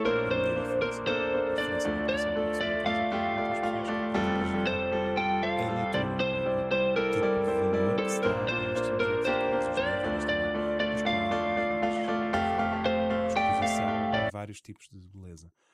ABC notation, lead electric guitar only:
X:1
M:4/4
L:1/8
Q:1/4=117
K:Dm
V:1 name="Lead electric guitar"
B c2 B c2 d2 | d2 d f4 z | z2 c2 g f2 d | c2 c B4 A |
B c2 B c2 d2 | d2 d f4 z | z2 c2 g f2 d |]